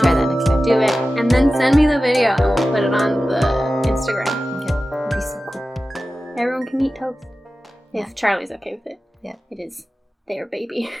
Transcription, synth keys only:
0, 0, Header, 1, 2, 480
1, 0, Start_track
1, 0, Tempo, 845070
1, 22, Time_signature, 4, 2, 24, 8
1, 5751, End_track
2, 0, Start_track
2, 0, Title_t, "Synth keys"
2, 0, Program_c, 0, 88
2, 0, Control_c, 0, 64, 127
2, 12, Note_on_c, 0, 48, 67
2, 17, Note_on_c, 0, 60, 60
2, 22, Note_on_c, 0, 64, 59
2, 27, Note_on_c, 0, 70, 57
2, 30, Control_c, 0, 64, 0
2, 32, Note_on_c, 0, 74, 71
2, 119, Control_c, 0, 64, 127
2, 742, Note_on_c, 0, 82, 68
2, 862, Note_off_c, 0, 82, 0
2, 871, Note_on_c, 0, 79, 67
2, 974, Note_off_c, 0, 79, 0
2, 982, Note_on_c, 0, 81, 65
2, 1205, Note_off_c, 0, 81, 0
2, 1221, Note_on_c, 0, 79, 68
2, 1342, Note_off_c, 0, 79, 0
2, 1351, Note_on_c, 0, 77, 66
2, 1434, Note_off_c, 0, 48, 0
2, 1436, Note_off_c, 0, 60, 0
2, 1439, Note_off_c, 0, 64, 0
2, 1441, Note_off_c, 0, 70, 0
2, 1444, Note_off_c, 0, 74, 0
2, 1454, Note_off_c, 0, 77, 0
2, 1457, Note_on_c, 0, 48, 72
2, 1460, Note_on_c, 0, 60, 69
2, 1462, Note_on_c, 0, 64, 66
2, 1463, Note_on_c, 0, 76, 70
2, 1465, Note_on_c, 0, 70, 66
2, 1468, Note_on_c, 0, 74, 82
2, 1470, Control_c, 0, 64, 0
2, 1575, Control_c, 0, 64, 127
2, 1685, Note_off_c, 0, 76, 0
2, 1703, Note_on_c, 0, 76, 66
2, 1926, Note_off_c, 0, 48, 0
2, 1926, Note_off_c, 0, 76, 0
2, 1931, Note_off_c, 0, 60, 0
2, 1933, Note_on_c, 0, 48, 64
2, 1938, Note_on_c, 0, 60, 61
2, 1941, Note_off_c, 0, 70, 0
2, 1942, Note_off_c, 0, 64, 0
2, 1943, Note_on_c, 0, 67, 62
2, 1945, Note_off_c, 0, 74, 0
2, 1948, Note_on_c, 0, 70, 63
2, 1950, Control_c, 0, 64, 0
2, 1953, Note_on_c, 0, 74, 57
2, 1987, Note_off_c, 0, 74, 0
2, 1990, Note_on_c, 0, 75, 73
2, 2064, Control_c, 0, 64, 127
2, 3354, Note_off_c, 0, 48, 0
2, 3357, Note_off_c, 0, 60, 0
2, 3359, Note_off_c, 0, 67, 0
2, 3362, Note_off_c, 0, 70, 0
2, 3377, Note_on_c, 0, 53, 60
2, 3379, Note_on_c, 0, 60, 56
2, 3380, Note_off_c, 0, 75, 0
2, 3382, Note_on_c, 0, 67, 54
2, 3384, Note_on_c, 0, 69, 52
2, 3387, Note_on_c, 0, 75, 65
2, 3389, Control_c, 0, 64, 0
2, 3480, Control_c, 0, 64, 127
2, 3851, Note_on_c, 0, 50, 61
2, 3854, Note_off_c, 0, 69, 0
2, 3856, Note_on_c, 0, 58, 61
2, 3859, Note_off_c, 0, 53, 0
2, 3860, Note_off_c, 0, 60, 0
2, 3861, Note_off_c, 0, 67, 0
2, 3861, Note_on_c, 0, 69, 59
2, 3864, Note_off_c, 0, 75, 0
2, 3866, Note_on_c, 0, 72, 57
2, 3868, Control_c, 0, 64, 0
2, 3871, Note_on_c, 0, 74, 66
2, 3955, Control_c, 0, 64, 127
2, 5751, Note_off_c, 0, 50, 0
2, 5751, Note_off_c, 0, 58, 0
2, 5751, Note_off_c, 0, 69, 0
2, 5751, Note_off_c, 0, 72, 0
2, 5751, Note_off_c, 0, 74, 0
2, 5751, End_track
0, 0, End_of_file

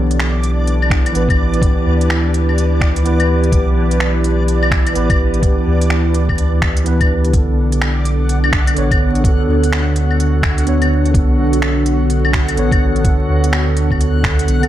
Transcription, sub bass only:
0, 0, Header, 1, 2, 480
1, 0, Start_track
1, 0, Key_signature, 2, "minor"
1, 0, Tempo, 476190
1, 1636, Time_signature, 4, 2, 24, 8
1, 14798, End_track
2, 0, Start_track
2, 0, Title_t, "Sub bass"
2, 0, Program_c, 0, 38
2, 0, Note_on_c, 0, 35, 98
2, 1142, Note_off_c, 0, 35, 0
2, 1155, Note_on_c, 0, 33, 86
2, 1765, Note_off_c, 0, 33, 0
2, 1876, Note_on_c, 0, 38, 85
2, 3544, Note_off_c, 0, 38, 0
2, 3550, Note_on_c, 0, 35, 94
2, 4981, Note_off_c, 0, 35, 0
2, 4993, Note_on_c, 0, 33, 86
2, 5604, Note_off_c, 0, 33, 0
2, 5713, Note_on_c, 0, 38, 86
2, 7383, Note_off_c, 0, 38, 0
2, 7391, Note_on_c, 0, 35, 98
2, 8822, Note_off_c, 0, 35, 0
2, 8837, Note_on_c, 0, 33, 83
2, 9446, Note_off_c, 0, 33, 0
2, 9555, Note_on_c, 0, 38, 89
2, 11224, Note_off_c, 0, 38, 0
2, 11233, Note_on_c, 0, 35, 97
2, 12663, Note_off_c, 0, 35, 0
2, 12673, Note_on_c, 0, 33, 86
2, 13284, Note_off_c, 0, 33, 0
2, 13388, Note_on_c, 0, 38, 86
2, 14586, Note_off_c, 0, 38, 0
2, 14592, Note_on_c, 0, 35, 97
2, 14798, Note_off_c, 0, 35, 0
2, 14798, End_track
0, 0, End_of_file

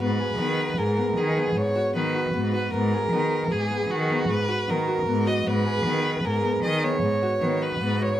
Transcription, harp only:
0, 0, Header, 1, 2, 480
1, 0, Start_track
1, 0, Time_signature, 7, 2, 24, 8
1, 0, Key_signature, 5, "minor"
1, 0, Tempo, 390625
1, 10064, End_track
2, 0, Start_track
2, 0, Title_t, "Harp"
2, 0, Program_c, 0, 46
2, 0, Note_on_c, 0, 59, 71
2, 0, Note_on_c, 0, 66, 54
2, 0, Note_on_c, 0, 68, 59
2, 233, Note_off_c, 0, 68, 0
2, 238, Note_on_c, 0, 68, 57
2, 473, Note_off_c, 0, 59, 0
2, 478, Note_on_c, 0, 59, 59
2, 951, Note_off_c, 0, 68, 0
2, 956, Note_on_c, 0, 68, 61
2, 1185, Note_off_c, 0, 59, 0
2, 1189, Note_on_c, 0, 59, 57
2, 1430, Note_off_c, 0, 68, 0
2, 1435, Note_on_c, 0, 68, 64
2, 1671, Note_off_c, 0, 59, 0
2, 1676, Note_on_c, 0, 59, 64
2, 2151, Note_off_c, 0, 66, 0
2, 2156, Note_on_c, 0, 66, 59
2, 2393, Note_off_c, 0, 59, 0
2, 2398, Note_on_c, 0, 59, 63
2, 2627, Note_off_c, 0, 66, 0
2, 2632, Note_on_c, 0, 66, 56
2, 2863, Note_off_c, 0, 59, 0
2, 2868, Note_on_c, 0, 59, 67
2, 3106, Note_off_c, 0, 66, 0
2, 3111, Note_on_c, 0, 66, 57
2, 3356, Note_off_c, 0, 59, 0
2, 3361, Note_on_c, 0, 59, 70
2, 3593, Note_off_c, 0, 68, 0
2, 3598, Note_on_c, 0, 68, 58
2, 3834, Note_off_c, 0, 59, 0
2, 3839, Note_on_c, 0, 59, 60
2, 4306, Note_off_c, 0, 68, 0
2, 4311, Note_on_c, 0, 68, 64
2, 4549, Note_off_c, 0, 59, 0
2, 4554, Note_on_c, 0, 59, 57
2, 4786, Note_off_c, 0, 68, 0
2, 4791, Note_on_c, 0, 68, 64
2, 5031, Note_off_c, 0, 59, 0
2, 5036, Note_on_c, 0, 59, 65
2, 5503, Note_off_c, 0, 66, 0
2, 5508, Note_on_c, 0, 66, 61
2, 5746, Note_off_c, 0, 59, 0
2, 5751, Note_on_c, 0, 59, 71
2, 5984, Note_off_c, 0, 66, 0
2, 5989, Note_on_c, 0, 66, 57
2, 6224, Note_off_c, 0, 59, 0
2, 6229, Note_on_c, 0, 59, 65
2, 6466, Note_off_c, 0, 66, 0
2, 6470, Note_on_c, 0, 66, 59
2, 6706, Note_off_c, 0, 59, 0
2, 6710, Note_on_c, 0, 59, 77
2, 6949, Note_off_c, 0, 68, 0
2, 6954, Note_on_c, 0, 68, 57
2, 7191, Note_off_c, 0, 59, 0
2, 7196, Note_on_c, 0, 59, 60
2, 7668, Note_off_c, 0, 68, 0
2, 7673, Note_on_c, 0, 68, 63
2, 7914, Note_off_c, 0, 59, 0
2, 7919, Note_on_c, 0, 59, 59
2, 8151, Note_off_c, 0, 68, 0
2, 8156, Note_on_c, 0, 68, 65
2, 8394, Note_off_c, 0, 59, 0
2, 8399, Note_on_c, 0, 59, 61
2, 8873, Note_off_c, 0, 66, 0
2, 8878, Note_on_c, 0, 66, 59
2, 9105, Note_off_c, 0, 59, 0
2, 9110, Note_on_c, 0, 59, 62
2, 9354, Note_off_c, 0, 66, 0
2, 9359, Note_on_c, 0, 66, 61
2, 9592, Note_off_c, 0, 59, 0
2, 9597, Note_on_c, 0, 59, 65
2, 9835, Note_off_c, 0, 66, 0
2, 9840, Note_on_c, 0, 66, 57
2, 10064, Note_off_c, 0, 59, 0
2, 10064, Note_off_c, 0, 66, 0
2, 10064, Note_off_c, 0, 68, 0
2, 10064, End_track
0, 0, End_of_file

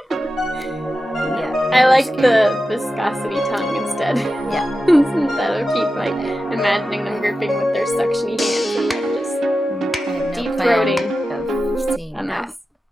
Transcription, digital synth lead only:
0, 0, Header, 1, 2, 480
1, 0, Start_track
1, 0, Tempo, 517241
1, 102, Time_signature, 4, 2, 24, 8
1, 11104, End_track
2, 0, Start_track
2, 0, Title_t, "Digital synth lead"
2, 0, Program_c, 0, 84
2, 341, Note_on_c, 0, 78, 79
2, 430, Note_off_c, 0, 78, 0
2, 1063, Note_on_c, 0, 77, 78
2, 1152, Note_off_c, 0, 77, 0
2, 1423, Note_on_c, 0, 75, 75
2, 1601, Note_off_c, 0, 75, 0
2, 2266, Note_on_c, 0, 75, 79
2, 2354, Note_off_c, 0, 75, 0
2, 3104, Note_on_c, 0, 73, 76
2, 3192, Note_off_c, 0, 73, 0
2, 3343, Note_on_c, 0, 73, 67
2, 3521, Note_off_c, 0, 73, 0
2, 4182, Note_on_c, 0, 80, 77
2, 4271, Note_off_c, 0, 80, 0
2, 4902, Note_on_c, 0, 77, 82
2, 4991, Note_off_c, 0, 77, 0
2, 5261, Note_on_c, 0, 75, 74
2, 5440, Note_off_c, 0, 75, 0
2, 6102, Note_on_c, 0, 75, 84
2, 6191, Note_off_c, 0, 75, 0
2, 6944, Note_on_c, 0, 73, 81
2, 7032, Note_off_c, 0, 73, 0
2, 7181, Note_on_c, 0, 73, 68
2, 7360, Note_off_c, 0, 73, 0
2, 11104, End_track
0, 0, End_of_file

